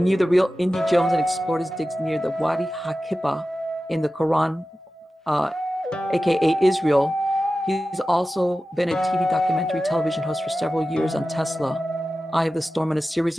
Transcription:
0, 0, Header, 1, 3, 480
1, 0, Start_track
1, 0, Tempo, 1015228
1, 356, Time_signature, 2, 2, 24, 8
1, 1324, Tempo, 1048951
1, 2764, Tempo, 1000000
1, 4684, Tempo, 1061947
1, 6162, End_track
2, 0, Start_track
2, 0, Title_t, "Shakuhachi"
2, 0, Program_c, 0, 77
2, 0, Note_on_c, 0, 71, 79
2, 104, Note_off_c, 0, 71, 0
2, 360, Note_on_c, 0, 76, 118
2, 487, Note_off_c, 0, 76, 0
2, 487, Note_on_c, 0, 78, 118
2, 787, Note_off_c, 0, 78, 0
2, 809, Note_on_c, 0, 78, 66
2, 856, Note_on_c, 0, 76, 96
2, 863, Note_off_c, 0, 78, 0
2, 1329, Note_off_c, 0, 76, 0
2, 1332, Note_on_c, 0, 76, 83
2, 2038, Note_off_c, 0, 76, 0
2, 2535, Note_on_c, 0, 78, 82
2, 2718, Note_on_c, 0, 71, 69
2, 2725, Note_off_c, 0, 78, 0
2, 2765, Note_on_c, 0, 79, 85
2, 2773, Note_off_c, 0, 71, 0
2, 3235, Note_off_c, 0, 79, 0
2, 3238, Note_on_c, 0, 79, 86
2, 3488, Note_off_c, 0, 79, 0
2, 3488, Note_on_c, 0, 80, 86
2, 3555, Note_off_c, 0, 80, 0
2, 3555, Note_on_c, 0, 79, 86
2, 3627, Note_off_c, 0, 79, 0
2, 3627, Note_on_c, 0, 80, 86
2, 3694, Note_off_c, 0, 80, 0
2, 3694, Note_on_c, 0, 79, 86
2, 3941, Note_off_c, 0, 79, 0
2, 4204, Note_on_c, 0, 78, 115
2, 4563, Note_on_c, 0, 73, 107
2, 4570, Note_off_c, 0, 78, 0
2, 4678, Note_off_c, 0, 73, 0
2, 4678, Note_on_c, 0, 76, 107
2, 4913, Note_on_c, 0, 78, 87
2, 4919, Note_off_c, 0, 76, 0
2, 5153, Note_off_c, 0, 78, 0
2, 5156, Note_on_c, 0, 76, 81
2, 5866, Note_off_c, 0, 76, 0
2, 6162, End_track
3, 0, Start_track
3, 0, Title_t, "Koto"
3, 0, Program_c, 1, 107
3, 0, Note_on_c, 1, 47, 60
3, 0, Note_on_c, 1, 54, 45
3, 0, Note_on_c, 1, 59, 48
3, 0, Note_on_c, 1, 61, 43
3, 0, Note_on_c, 1, 66, 46
3, 341, Note_off_c, 1, 54, 0
3, 347, Note_on_c, 1, 54, 55
3, 594, Note_off_c, 1, 59, 0
3, 716, Note_off_c, 1, 61, 0
3, 834, Note_off_c, 1, 47, 0
3, 838, Note_off_c, 1, 66, 0
3, 1802, Note_off_c, 1, 54, 0
3, 2752, Note_on_c, 1, 55, 56
3, 4186, Note_on_c, 1, 54, 64
3, 4196, Note_off_c, 1, 55, 0
3, 5143, Note_on_c, 1, 52, 55
3, 5633, Note_off_c, 1, 54, 0
3, 6162, Note_off_c, 1, 52, 0
3, 6162, End_track
0, 0, End_of_file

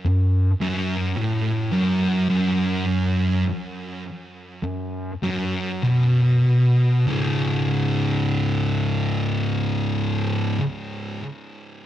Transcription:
0, 0, Header, 1, 2, 480
1, 0, Start_track
1, 0, Tempo, 1123596
1, 984, Time_signature, 4, 2, 24, 8
1, 985, Tempo, 1165049
1, 1945, Tempo, 1224490
1, 2905, Tempo, 1257862
1, 4726, End_track
2, 0, Start_track
2, 0, Title_t, "Distorted electric guitar"
2, 0, Program_c, 0, 30
2, 23, Note_on_c, 0, 42, 72
2, 214, Note_off_c, 0, 42, 0
2, 262, Note_on_c, 0, 42, 111
2, 494, Note_off_c, 0, 42, 0
2, 500, Note_on_c, 0, 45, 110
2, 734, Note_off_c, 0, 45, 0
2, 737, Note_on_c, 0, 42, 111
2, 975, Note_off_c, 0, 42, 0
2, 982, Note_on_c, 0, 42, 104
2, 1451, Note_off_c, 0, 42, 0
2, 1945, Note_on_c, 0, 42, 74
2, 2133, Note_off_c, 0, 42, 0
2, 2177, Note_on_c, 0, 42, 105
2, 2409, Note_off_c, 0, 42, 0
2, 2415, Note_on_c, 0, 47, 109
2, 2896, Note_off_c, 0, 47, 0
2, 2898, Note_on_c, 0, 37, 94
2, 2906, Note_on_c, 0, 44, 100
2, 2912, Note_on_c, 0, 49, 105
2, 4234, Note_off_c, 0, 37, 0
2, 4242, Note_off_c, 0, 44, 0
2, 4248, Note_off_c, 0, 49, 0
2, 4726, End_track
0, 0, End_of_file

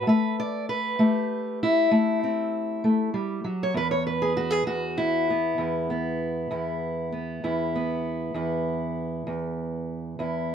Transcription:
0, 0, Header, 1, 2, 480
1, 0, Start_track
1, 0, Tempo, 614754
1, 46, Time_signature, 12, 3, 24, 8
1, 8230, End_track
2, 0, Start_track
2, 0, Title_t, "Steel-string acoustic guitar"
2, 0, Program_c, 0, 25
2, 55, Note_on_c, 0, 57, 67
2, 69, Note_on_c, 0, 71, 71
2, 298, Note_off_c, 0, 71, 0
2, 309, Note_on_c, 0, 74, 84
2, 536, Note_off_c, 0, 74, 0
2, 539, Note_on_c, 0, 71, 90
2, 764, Note_off_c, 0, 57, 0
2, 773, Note_on_c, 0, 57, 62
2, 779, Note_on_c, 0, 67, 39
2, 1253, Note_off_c, 0, 71, 0
2, 1272, Note_on_c, 0, 64, 85
2, 1484, Note_off_c, 0, 57, 0
2, 1494, Note_on_c, 0, 57, 69
2, 1745, Note_on_c, 0, 60, 45
2, 2209, Note_off_c, 0, 57, 0
2, 2215, Note_off_c, 0, 60, 0
2, 2218, Note_on_c, 0, 57, 58
2, 2447, Note_off_c, 0, 57, 0
2, 2450, Note_on_c, 0, 55, 56
2, 2685, Note_off_c, 0, 55, 0
2, 2688, Note_on_c, 0, 54, 59
2, 2700, Note_off_c, 0, 64, 0
2, 2835, Note_on_c, 0, 73, 78
2, 2904, Note_off_c, 0, 67, 0
2, 2922, Note_on_c, 0, 40, 70
2, 2928, Note_off_c, 0, 54, 0
2, 2941, Note_off_c, 0, 73, 0
2, 2944, Note_on_c, 0, 71, 85
2, 3050, Note_off_c, 0, 71, 0
2, 3053, Note_on_c, 0, 73, 83
2, 3170, Note_off_c, 0, 73, 0
2, 3175, Note_on_c, 0, 71, 64
2, 3294, Note_on_c, 0, 68, 82
2, 3407, Note_off_c, 0, 68, 0
2, 3410, Note_on_c, 0, 66, 84
2, 3517, Note_off_c, 0, 66, 0
2, 3517, Note_on_c, 0, 68, 76
2, 3640, Note_off_c, 0, 40, 0
2, 3642, Note_off_c, 0, 68, 0
2, 3643, Note_on_c, 0, 40, 63
2, 3646, Note_on_c, 0, 66, 76
2, 3771, Note_off_c, 0, 71, 0
2, 3885, Note_on_c, 0, 64, 89
2, 4125, Note_off_c, 0, 66, 0
2, 4140, Note_on_c, 0, 59, 43
2, 4352, Note_off_c, 0, 40, 0
2, 4356, Note_on_c, 0, 40, 70
2, 4604, Note_off_c, 0, 59, 0
2, 4607, Note_on_c, 0, 59, 41
2, 5070, Note_off_c, 0, 40, 0
2, 5076, Note_off_c, 0, 64, 0
2, 5080, Note_on_c, 0, 40, 63
2, 5086, Note_on_c, 0, 64, 42
2, 5559, Note_off_c, 0, 59, 0
2, 5562, Note_on_c, 0, 59, 43
2, 5797, Note_off_c, 0, 40, 0
2, 5800, Note_off_c, 0, 64, 0
2, 5806, Note_on_c, 0, 40, 65
2, 5810, Note_on_c, 0, 64, 45
2, 6052, Note_off_c, 0, 59, 0
2, 6055, Note_on_c, 0, 59, 47
2, 6505, Note_off_c, 0, 40, 0
2, 6514, Note_off_c, 0, 64, 0
2, 6515, Note_on_c, 0, 40, 62
2, 6523, Note_on_c, 0, 64, 42
2, 7227, Note_off_c, 0, 40, 0
2, 7236, Note_on_c, 0, 40, 67
2, 7946, Note_off_c, 0, 40, 0
2, 7951, Note_off_c, 0, 64, 0
2, 7955, Note_on_c, 0, 40, 63
2, 7961, Note_on_c, 0, 64, 45
2, 8230, Note_off_c, 0, 40, 0
2, 8230, Note_off_c, 0, 59, 0
2, 8230, Note_off_c, 0, 64, 0
2, 8230, End_track
0, 0, End_of_file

